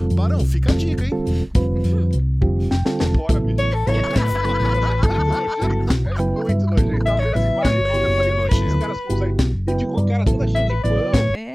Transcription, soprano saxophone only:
3.59 3.75 C#5 medium
3.73 3.89 A4 medium
3.87 4.19 C#5 medium
4.17 5.02 B4 medium
5.03 5.86 A4 medium
7.06 7.21 E5 medium
7.19 7.35 C#5 medium
7.33 7.64 E5 medium
7.63 8.48 C#5 medium
8.49 9.34 B4 medium
10.55 10.69 E5 medium
10.70 10.83 B4 medium
10.84 11.15 D5 medium
11.13 11.35 C#5 medium

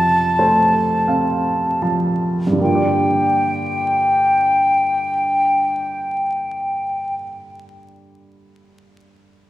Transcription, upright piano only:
0.00 2.56 F2 soft
0.00 1.77 C3 soft
0.00 1.81 F3 soft
0.39 2.56 A3 soft
0.39 1.04 C5 soft
1.08 2.56 C4 soft
1.08 1.78 F5 soft
1.82 2.58 F3 soft
1.82 2.57 A5 soft
2.47 7.00 G2 soft
2.53 7.05 D3 soft
2.58 7.11 A#3 soft
2.64 7.16 F4 soft
2.69 7.22 G4 soft
2.75 7.28 D5 soft

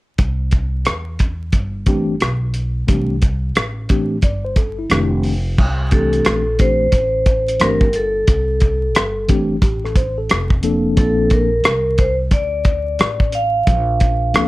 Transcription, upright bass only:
0.19 0.83 C2 medium
0.86 1.50 E2 medium
1.53 2.17 G1 medium
2.21 2.85 B1 medium
2.88 3.52 C2 medium
3.56 4.20 A1 medium
4.23 4.87 G1 medium
4.91 5.55 F1 medium
5.58 6.22 C2 loud
6.26 6.90 A#1 medium
6.93 7.57 A1 medium
7.61 8.25 G1 medium
8.28 8.96 C2 loud
8.96 9.59 G1 medium
9.62 10.26 A1 medium
10.31 10.94 F1 medium
10.97 11.61 A#1 loud
11.65 12.29 C2 medium
12.31 12.96 D2 medium
13.00 13.64 A1 medium
13.67 14.31 A#1 loud
14.35 14.47 D2 medium

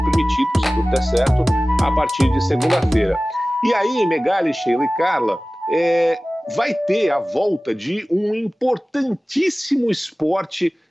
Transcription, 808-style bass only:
0.00 0.12 B1 loud
0.13 0.33 B1 loud
0.55 1.24 B1 loud
1.27 1.46 B2 loud
1.47 1.78 B1 loud
1.79 1.99 B1 loud
2.20 2.52 F#2 loud
2.51 2.81 B2 loud
2.82 3.05 B1 loud
3.03 3.12 A1 loud

